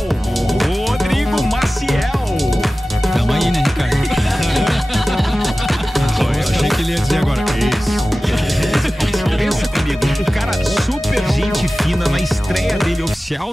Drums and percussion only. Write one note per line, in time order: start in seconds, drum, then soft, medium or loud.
0.10 kick loud
0.10 cross-stick medium
0.24 closed hi-hat soft
0.36 open hi-hat loud
0.49 cross-stick soft
0.49 closed hi-hat medium
0.61 kick loud
0.61 cross-stick medium
0.61 clap loud
0.75 closed hi-hat soft
0.87 open hi-hat medium
1.00 cross-stick medium
1.00 closed hi-hat medium
1.12 kick loud
1.38 cross-stick soft
1.38 open hi-hat medium
1.51 closed hi-hat medium
1.63 kick loud
1.63 clap loud
1.76 cross-stick medium
1.76 closed hi-hat soft
1.88 cross-stick medium
1.88 open hi-hat medium
2.02 closed hi-hat medium
2.14 kick loud
2.14 cross-stick medium
2.27 closed hi-hat soft
2.39 open hi-hat medium
2.53 cross-stick soft
2.53 closed hi-hat medium
2.65 kick loud
2.65 cross-stick medium
2.65 clap loud
2.78 closed hi-hat soft
2.90 open hi-hat medium
3.03 cross-stick medium
3.03 closed hi-hat medium
3.16 kick loud
3.29 cross-stick medium
3.41 cross-stick soft
3.41 open hi-hat medium
3.54 closed hi-hat medium
3.67 kick loud
3.67 clap loud
3.80 kick medium
3.80 cross-stick medium
3.80 closed hi-hat soft
3.92 cross-stick medium
3.92 open hi-hat medium
4.05 closed hi-hat medium
4.17 kick loud
4.17 cross-stick medium
4.31 closed hi-hat medium
4.43 open hi-hat medium
4.56 cross-stick soft
4.56 closed hi-hat medium
4.68 kick loud
4.68 cross-stick medium
4.68 clap loud
4.81 closed hi-hat medium
4.94 open hi-hat medium
5.07 cross-stick medium
5.07 closed hi-hat medium
5.19 kick loud
5.45 cross-stick soft
5.45 open hi-hat loud
5.58 closed hi-hat medium
5.70 kick loud
5.70 clap loud
5.83 cross-stick medium
5.83 closed hi-hat soft
5.95 cross-stick medium
5.95 open hi-hat medium
6.09 closed hi-hat medium
6.21 kick loud
6.21 cross-stick medium
6.34 closed hi-hat medium
6.46 open hi-hat loud
6.59 cross-stick soft
6.59 closed hi-hat medium
6.72 kick loud
6.72 cross-stick medium
6.72 clap loud
6.85 closed hi-hat medium
6.97 open hi-hat medium
7.10 cross-stick medium
7.10 closed hi-hat medium
7.22 kick loud
7.36 closed hi-hat soft
7.48 cross-stick soft
7.48 clap medium
7.48 open hi-hat loud
7.61 closed hi-hat medium
7.73 kick loud
7.73 snare medium
7.73 clap loud
7.86 kick medium
7.86 snare medium
7.86 closed hi-hat soft
7.99 open hi-hat medium
8.12 snare medium
8.12 closed hi-hat medium
8.24 kick loud
8.24 cross-stick medium
8.37 closed hi-hat medium
8.50 open hi-hat loud
8.63 cross-stick soft
8.63 closed hi-hat medium
8.75 kick loud
8.75 cross-stick medium
8.75 clap loud
8.88 closed hi-hat medium
9.00 open hi-hat medium
9.14 cross-stick medium
9.14 closed hi-hat medium
9.26 kick loud
9.51 cross-stick soft
9.51 open hi-hat loud
9.64 closed hi-hat medium
9.77 kick loud
9.77 clap loud
9.90 cross-stick medium
9.90 closed hi-hat soft
10.02 cross-stick medium
10.02 open hi-hat medium
10.15 closed hi-hat medium
10.27 kick loud
10.27 cross-stick medium
10.41 closed hi-hat medium
10.53 open hi-hat loud
10.66 cross-stick soft
10.66 closed hi-hat medium
10.78 kick loud
10.78 cross-stick medium
10.78 clap loud
10.92 closed hi-hat medium
11.04 open hi-hat medium
11.17 cross-stick medium
11.17 closed hi-hat medium
11.29 kick loud
11.42 cross-stick medium
11.55 cross-stick soft
11.55 open hi-hat loud
11.68 closed hi-hat medium
11.80 kick loud
11.80 clap loud
11.93 kick medium
11.93 cross-stick medium
11.93 closed hi-hat soft
12.05 cross-stick medium
12.05 open hi-hat medium
12.19 closed hi-hat medium
12.31 kick loud
12.31 cross-stick medium
12.44 closed hi-hat soft
12.56 open hi-hat loud
12.70 cross-stick soft
12.70 closed hi-hat medium
12.82 kick loud
12.82 cross-stick medium
12.82 clap loud
12.95 closed hi-hat soft
13.07 open hi-hat medium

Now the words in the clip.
Rodrigo Maciel. Tamo aí, né, Ricardo? eu achei que ele ia dizer agora, ex. Pensa comigo, o cara super gente fina na estreia dele oficial